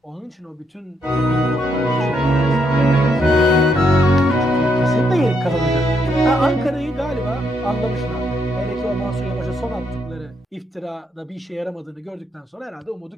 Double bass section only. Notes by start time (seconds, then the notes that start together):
1.04 B1
1.58 B1
2.13 C#2
2.67 C#2
3.21 D#2
3.75 F#1
4.32 B1
5.49 B1
6.71 B1